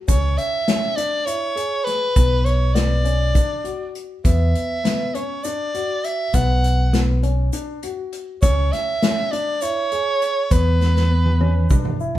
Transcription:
0.08 0.36 C#2 medium
0.08 0.59 C#4 medium
0.08 0.39 C#5 medium
0.08 kick loud
0.08 closed hi-hat medium
0.08 shaker medium
0.38 0.98 E5 loud
0.38 closed hi-hat medium
0.68 0.93 C#4 medium
0.68 snare loud
0.68 closed hi-hat medium
0.96 1.23 D4 medium
0.96 1.28 D5 medium
0.96 closed hi-hat medium
1.26 1.52 E4 medium
1.26 1.86 C#5 loud
1.26 closed hi-hat medium
1.26 shaker medium
1.56 2.07 G#4 medium
1.56 closed hi-hat medium
1.84 2.46 B4 medium
1.84 snare soft
1.84 closed hi-hat medium
2.16 3.32 B1 medium
2.16 2.67 B3 medium
2.16 kick loud
2.16 closed hi-hat medium
2.16 shaker medium
2.45 2.76 C#5 medium
2.45 closed hi-hat medium
2.74 3.01 B3 medium
2.74 3.94 D5 medium
2.74 snare loud
2.74 closed hi-hat medium
3.05 3.30 C#4 medium
3.05 closed hi-hat medium
3.35 3.60 D4 medium
3.35 kick loud
3.35 closed hi-hat medium
3.35 shaker medium
3.64 4.16 F#4 medium
3.64 closed hi-hat medium
3.64 shaker soft
3.95 closed hi-hat medium
4.24 4.53 E2 medium
4.24 4.75 B3 medium
4.24 5.16 E5 medium
4.24 kick medium
4.24 closed hi-hat medium
4.24 shaker soft
4.55 closed hi-hat medium
4.84 5.09 B3 medium
4.84 snare loud
4.84 closed hi-hat medium
5.14 5.40 C#4 medium
5.14 5.46 C#5 medium
5.14 closed hi-hat medium
5.44 5.70 D4 medium
5.44 6.06 D5 medium
5.44 closed hi-hat medium
5.44 shaker medium
5.74 6.25 F#4 medium
5.74 closed hi-hat medium
6.04 6.36 E5 loud
6.04 closed hi-hat medium
6.34 7.49 B1 loud
6.34 6.84 B3 medium
6.34 7.01 F#5 loud
6.34 kick loud
6.34 closed hi-hat medium
6.34 shaker medium
6.64 closed hi-hat medium
6.93 7.19 B3 medium
6.93 snare loud
6.93 closed hi-hat medium
7.23 7.48 C#4 medium
7.23 closed hi-hat medium
7.53 7.78 D4 medium
7.53 closed hi-hat medium
7.53 shaker medium
7.83 8.34 F#4 medium
7.83 closed hi-hat medium
8.13 closed hi-hat medium
8.42 8.70 C#2 medium
8.42 8.93 C#4 medium
8.42 8.74 C#5 medium
8.42 kick loud
8.42 closed hi-hat medium
8.42 shaker medium
8.73 9.33 E5 loud
8.73 snare soft
8.73 closed hi-hat medium
9.02 9.28 C#4 medium
9.02 snare loud
9.02 closed hi-hat medium
9.32 9.57 D4 medium
9.32 9.64 D5 medium
9.32 closed hi-hat medium
9.61 9.87 E4 medium
9.61 10.54 C#5 loud
9.61 closed hi-hat medium
9.61 shaker medium
9.92 10.42 G#4 medium
9.92 closed hi-hat medium
10.22 closed hi-hat medium
10.51 11.66 E2 medium
10.51 11.01 B3 medium
10.51 12.01 B4 medium
10.51 kick loud
10.51 closed hi-hat medium
10.51 shaker medium
10.81 snare medium
10.81 shaker soft
10.96 snare medium
11.10 11.36 B3 medium
11.26 high tom medium
11.40 11.66 C#4 medium
11.40 high tom medium
11.70 11.96 D4 medium
11.70 kick loud
11.70 mid tom medium
11.70 shaker medium
11.85 mid tom medium
12.00 12.18 E4 medium
12.00 shaker soft

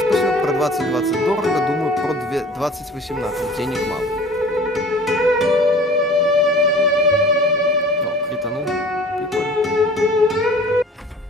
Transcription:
0.00 0.16 A4 medium
0.00 1.13 A4 medium
0.00 1.77 B4 medium
0.12 1.44 F#4 medium
0.12 0.74 F#4 medium
0.74 0.83 F#4 medium
0.80 3.41 E4 medium
0.80 1.16 E4 medium
1.13 3.32 A4 medium
1.13 1.48 A4 medium
1.44 1.96 F#4 medium
1.44 2.12 F#4 medium
1.96 4.39 F#4 medium
3.09 3.18 A4 medium
3.17 3.25 B4 medium
3.23 3.33 A4 medium
3.31 3.43 B4 medium
3.42 3.51 A4 medium
3.49 3.59 B4 medium
3.57 3.69 A4 medium
3.67 3.78 B4 medium
3.75 4.75 A4 medium
3.75 4.08 A4 medium
4.09 4.19 A4 medium
4.18 4.27 B4 medium
4.26 4.33 A4 medium
4.31 4.43 B4 medium
4.41 4.50 A4 medium
4.48 4.59 B4 medium
4.57 4.67 A4 medium
4.66 4.77 B4 medium
4.75 6.95 A4 medium
4.75 5.10 A4 medium
5.07 7.12 B4 medium
5.07 5.42 B4 medium
5.41 8.66 D5 loud
5.41 8.64 D5 medium
8.66 9.34 F#4 medium
8.66 10.83 F#4 medium
9.32 9.64 A4 medium
9.32 9.65 A4 medium
9.64 9.96 A4 medium
9.96 10.83 A4 medium
9.96 10.33 A4 medium
10.30 10.83 B4 medium

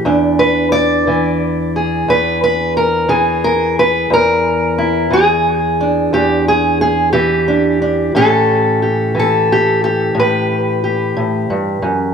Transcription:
0.00 1.06 E3 medium
0.05 2.08 E2 medium
0.05 4.06 D4 soft
0.39 0.72 B4 medium
0.72 2.07 D5 medium
1.07 3.08 E3 medium
1.76 3.08 G#4 soft
2.08 4.09 E2 medium
2.08 2.43 B4 medium
2.44 2.76 B4 medium
2.77 3.10 A#4 medium
3.09 5.10 E3 medium
3.09 4.10 G#4 medium
3.44 3.77 A#4 medium
3.79 4.11 B4 medium
4.10 6.12 E2 medium
4.10 5.13 A#4 medium
4.78 5.13 E4 soft
5.11 7.13 E3 medium
5.11 6.13 G#4 medium
5.81 7.47 D4 soft
6.13 8.14 E2 medium
6.13 6.47 G4 medium
6.48 6.80 G#4 medium
6.81 7.12 G#4 medium
7.13 8.15 E3 medium
7.13 8.14 G4 medium
7.48 7.81 D4 soft
7.82 8.11 D4 soft
8.15 10.13 A2 medium
8.15 9.14 E3 soft
8.15 12.14 C#4 soft
8.15 8.81 G4 soft
8.15 9.17 A4 medium
8.82 9.50 G4 soft
9.15 12.14 E3 medium
9.19 10.19 A4 medium
9.52 9.83 G4 medium
9.84 10.83 G4 medium
10.15 11.15 A2 medium
10.20 12.14 B4 medium
10.84 12.14 G4 soft
11.17 11.50 A2 medium
11.50 11.82 G2 medium
11.82 12.14 F#2 medium

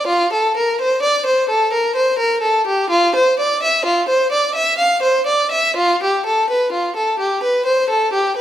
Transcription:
0.07 0.31 F4 medium
0.33 0.56 A4 medium
0.56 0.79 A#4 medium
0.81 1.03 C5 medium
1.02 1.26 D5 medium
1.26 1.49 C5 medium
1.49 1.72 A4 medium
1.73 1.96 A#4 medium
1.96 2.19 C5 medium
2.19 2.42 A#4 medium
2.42 2.65 A4 medium
2.67 2.90 G4 medium
2.90 3.13 F4 medium
3.15 3.38 C5 medium
3.39 3.61 D5 medium
3.63 3.85 E5 medium
3.85 4.07 F4 medium
4.08 4.31 C5 medium
4.32 4.54 D5 medium
4.55 4.77 E5 medium
4.78 5.01 F5 medium
5.02 5.25 C5 medium
5.26 5.50 D5 medium
5.51 5.75 E5 medium
5.76 6.00 F4 medium
6.03 6.25 G4 medium
6.26 6.49 A4 medium
6.50 6.72 B4 medium
6.72 6.95 F4 medium
6.96 7.19 A4 medium
7.19 7.42 G4 medium
7.43 7.66 B4 medium
7.66 7.89 C5 medium
7.90 8.13 A4 medium
8.13 8.36 G4 medium
8.36 8.40 B4 medium

